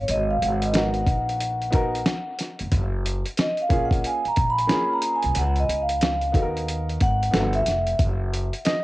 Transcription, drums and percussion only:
0.08 closed hi-hat
0.42 closed hi-hat
0.62 closed hi-hat
0.74 snare, closed hi-hat
0.94 closed hi-hat
1.07 kick, closed hi-hat
1.29 closed hi-hat
1.41 closed hi-hat
1.62 closed hi-hat
1.72 kick, closed hi-hat
1.95 closed hi-hat
2.06 snare, closed hi-hat
2.39 snare, closed hi-hat
2.59 closed hi-hat
2.72 kick, closed hi-hat
3.06 closed hi-hat
3.25 closed hi-hat
3.37 snare, closed hi-hat
3.57 closed hi-hat
3.70 kick, closed hi-hat
3.91 kick, closed hi-hat
4.04 closed hi-hat
4.25 closed hi-hat
4.36 kick, closed hi-hat
4.58 closed hi-hat
4.69 snare, closed hi-hat
5.02 closed hi-hat
5.23 closed hi-hat
5.35 closed hi-hat
5.56 closed hi-hat
5.69 closed hi-hat
5.89 closed hi-hat
6.01 snare, closed hi-hat
6.21 closed hi-hat
6.34 kick, closed hi-hat
6.57 closed hi-hat
6.68 closed hi-hat
6.89 closed hi-hat
7.00 kick, closed hi-hat
7.23 closed hi-hat
7.34 snare, closed hi-hat
7.53 closed hi-hat
7.66 snare, closed hi-hat
7.87 closed hi-hat
7.99 kick, closed hi-hat
8.34 closed hi-hat
8.53 closed hi-hat
8.65 snare, closed hi-hat

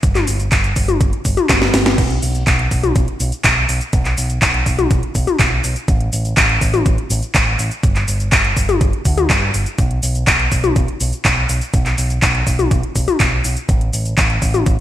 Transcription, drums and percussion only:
0.03 kick, closed hi-hat, cabasa
0.15 clap, closed hi-hat, high tom, cabasa
0.27 open hi-hat, cabasa
0.40 closed hi-hat, cabasa
0.52 kick, clap, closed hi-hat, cabasa
0.64 closed hi-hat, cabasa
0.76 kick, open hi-hat, cabasa
0.88 closed hi-hat, high tom, cabasa
1.01 kick, closed hi-hat, cabasa
1.13 closed hi-hat
1.25 kick, open hi-hat, cabasa
1.37 closed hi-hat, high tom, cabasa
1.49 kick, snare, clap, closed hi-hat, cabasa
1.62 snare, cabasa
1.74 snare, open hi-hat, cabasa
1.86 snare, closed hi-hat, cabasa
1.98 kick, closed hi-hat, crash, cabasa
2.10 closed hi-hat
2.23 open hi-hat, cabasa
2.35 closed hi-hat, cabasa
2.47 kick, clap, closed hi-hat, cabasa
2.59 closed hi-hat
2.71 kick, open hi-hat, cabasa
2.84 closed hi-hat, high tom, cabasa
2.96 kick, closed hi-hat, cabasa
3.08 closed hi-hat
3.20 open hi-hat, cabasa
3.32 closed hi-hat, cabasa
3.44 kick, clap, closed hi-hat, cabasa
3.69 open hi-hat, cabasa
3.81 closed hi-hat, cabasa
3.93 kick, closed hi-hat, cabasa
4.05 clap, closed hi-hat
4.18 open hi-hat, cabasa
4.30 closed hi-hat, cabasa
4.42 kick, clap, closed hi-hat, cabasa
4.54 closed hi-hat
4.66 kick, open hi-hat, cabasa
4.79 closed hi-hat, high tom, cabasa
4.91 kick, closed hi-hat, cabasa
5.03 closed hi-hat
5.15 kick, open hi-hat, cabasa
5.27 closed hi-hat, high tom, cabasa
5.39 kick, clap, closed hi-hat, cabasa
5.64 open hi-hat, cabasa
5.76 closed hi-hat, cabasa
5.88 kick, closed hi-hat, cabasa
6.00 closed hi-hat
6.13 open hi-hat, cabasa
6.25 closed hi-hat, cabasa
6.37 kick, clap, closed hi-hat, cabasa
6.49 closed hi-hat
6.61 kick, open hi-hat, cabasa
6.74 closed hi-hat, high tom, cabasa
6.86 kick, closed hi-hat, cabasa
6.98 closed hi-hat
7.10 open hi-hat, cabasa
7.22 closed hi-hat, cabasa
7.35 kick, clap, closed hi-hat, cabasa
7.59 open hi-hat, cabasa
7.71 closed hi-hat, cabasa
7.83 kick, closed hi-hat, cabasa
7.96 clap, closed hi-hat
8.08 open hi-hat, cabasa
8.20 closed hi-hat, cabasa
8.32 kick, clap, closed hi-hat, cabasa
8.44 closed hi-hat
8.57 kick, open hi-hat, cabasa
8.69 closed hi-hat, high tom, cabasa
8.81 kick, closed hi-hat, cabasa
8.93 closed hi-hat
9.05 kick, open hi-hat, cabasa
9.18 closed hi-hat, high tom, cabasa
9.30 kick, clap, closed hi-hat, cabasa
9.54 open hi-hat, cabasa
9.66 closed hi-hat, cabasa
9.78 kick, closed hi-hat, cabasa
9.91 closed hi-hat
10.03 open hi-hat, cabasa
10.15 closed hi-hat, cabasa
10.27 kick, clap, closed hi-hat, cabasa
10.39 closed hi-hat
10.52 kick, open hi-hat, cabasa
10.64 closed hi-hat, high tom, cabasa
10.76 kick, closed hi-hat, cabasa
10.88 closed hi-hat
11.00 open hi-hat, cabasa
11.13 closed hi-hat, cabasa
11.25 kick, clap, closed hi-hat, cabasa
11.49 open hi-hat, cabasa
11.61 closed hi-hat, cabasa
11.74 kick, closed hi-hat, cabasa
11.86 clap, closed hi-hat
11.98 open hi-hat, cabasa
12.10 closed hi-hat, cabasa
12.22 kick, clap, closed hi-hat, cabasa
12.35 closed hi-hat
12.47 kick, open hi-hat, cabasa
12.59 closed hi-hat, high tom, cabasa
12.71 kick, closed hi-hat, cabasa
12.83 closed hi-hat
12.96 kick, open hi-hat, cabasa
13.08 closed hi-hat, high tom, cabasa
13.20 kick, clap, closed hi-hat, cabasa
13.44 open hi-hat, cabasa
13.57 closed hi-hat, cabasa
13.69 kick, closed hi-hat, cabasa
13.81 closed hi-hat
13.93 open hi-hat, cabasa
14.05 closed hi-hat, cabasa
14.18 kick, clap, closed hi-hat, cabasa
14.30 closed hi-hat
14.42 kick, open hi-hat, cabasa
14.54 closed hi-hat, high tom, cabasa
14.66 kick, closed hi-hat, cabasa

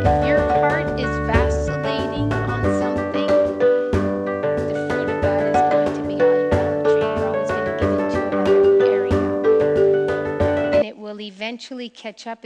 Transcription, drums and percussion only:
0.04 djembe bass
0.22 djembe slap
0.37 djembe tone
0.70 djembe slap
0.87 djembe slap, djembe tone
1.34 djembe slap, djembe tone, djembe bass
1.83 djembe slap
1.99 djembe tone
2.31 djembe slap
2.48 djembe slap, djembe tone
2.63 djembe slap, djembe bass
2.81 djembe slap
2.96 djembe slap, djembe tone
3.29 djembe slap
3.45 djembe tone
3.93 djembe slap, djembe tone, djembe bass
4.10 djembe slap
4.57 djembe tone
4.90 djembe slap
5.07 djembe tone
5.22 djembe slap, djembe bass
5.39 djembe slap
5.54 djembe slap, djembe tone
5.86 djembe slap
6.04 djembe tone
6.52 djembe slap, djembe tone, djembe bass
6.69 djembe slap
7.01 djembe slap
7.17 djembe tone
7.49 djembe slap
7.66 djembe tone
7.81 djembe slap, djembe bass
7.98 djembe slap
8.14 djembe slap, djembe tone
8.45 djembe slap
8.62 djembe tone
9.11 djembe slap, djembe tone, djembe bass
9.28 djembe slap
9.60 djembe slap
9.76 djembe tone
10.08 djembe slap
10.25 djembe tone
10.41 djembe slap, djembe bass
10.57 djembe slap
10.73 djembe slap, djembe tone

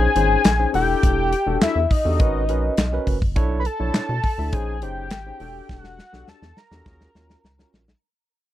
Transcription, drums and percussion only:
0.16 closed hi-hat
0.44 snare, clap, closed hi-hat
0.74 open hi-hat
1.03 kick, closed hi-hat
1.33 closed hi-hat
1.61 snare, clap, closed hi-hat
1.91 kick, open hi-hat
2.20 kick, closed hi-hat
2.49 closed hi-hat
2.77 snare, clap, closed hi-hat
3.07 kick, open hi-hat
3.22 kick
3.36 kick, closed hi-hat
3.65 closed hi-hat
3.94 snare, clap, closed hi-hat
4.23 kick, open hi-hat
4.53 kick, closed hi-hat
4.82 closed hi-hat
5.11 snare, clap, closed hi-hat
5.40 open hi-hat
5.69 kick, snare
5.84 snare
5.99 snare
6.13 snare
6.28 snare
6.42 snare
6.57 snare
6.72 snare
6.86 kick, snare
7.01 snare
7.15 snare
7.30 snare
7.45 snare
7.59 snare
7.74 snare
7.88 snare

